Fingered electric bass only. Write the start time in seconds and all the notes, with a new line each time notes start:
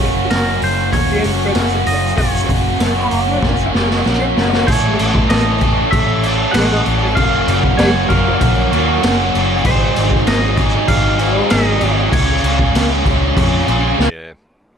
0.00 F#1
0.31 F#1
0.62 F#1
0.92 D#2
1.24 F#1
1.55 F#1
1.87 F#1
2.18 F#1
2.49 F#1
2.80 F#1
3.12 F#1
3.42 F#1
3.75 F#1
4.06 A#1
4.37 F#1
4.68 A1
4.99 A1
5.30 A1
5.93 A1
6.54 A1
6.86 A1
7.17 F#1
7.47 F#1
7.79 F#1
8.10 F#1
8.41 A#1
8.72 D#2
9.04 F#1
9.35 F#1
9.65 G#1
9.97 G#1
10.27 G#1
10.88 G#1
11.51 G#1
11.82 G#1
12.12 C#2
12.43 C#2
12.75 C#2
13.06 C#2
13.37 F2
13.68 A#1
13.99 C#2